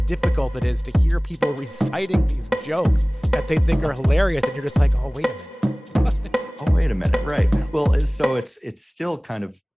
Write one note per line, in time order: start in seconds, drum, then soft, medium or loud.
0.23 kick medium
0.23 cross-stick medium
0.62 kick medium
0.95 kick loud
1.10 shaker soft
1.33 shaker medium
1.42 cross-stick loud
1.57 shaker soft
1.81 low bongo medium
1.81 shaker medium
2.04 shaker soft
2.14 kick loud
2.14 low bongo medium
2.29 shaker medium
2.52 cross-stick loud
2.77 shaker medium
2.85 kick loud
2.85 low bongo soft
3.00 shaker soft
3.24 kick medium
3.24 shaker medium
3.33 cross-stick loud
3.48 shaker soft
3.57 kick loud
3.72 low bongo medium
3.72 shaker medium
3.96 shaker soft
4.04 kick loud
4.20 shaker medium
4.43 cross-stick loud
4.67 shaker medium
4.76 kick loud
4.91 shaker soft
5.15 shaker medium
5.24 cross-stick loud
5.39 shaker soft
5.63 low bongo medium
5.63 shaker medium
5.87 shaker soft
5.95 kick loud
5.95 low bongo medium
6.10 shaker medium
6.34 cross-stick loud
6.58 shaker medium
6.67 kick loud
6.67 low bongo soft
6.81 shaker soft
7.05 kick medium
7.05 shaker medium
7.14 cross-stick loud
7.29 shaker soft
7.38 kick loud
7.52 low bongo soft
7.52 shaker medium
7.76 shaker soft
7.86 kick loud
8.00 shaker medium
8.24 cross-stick loud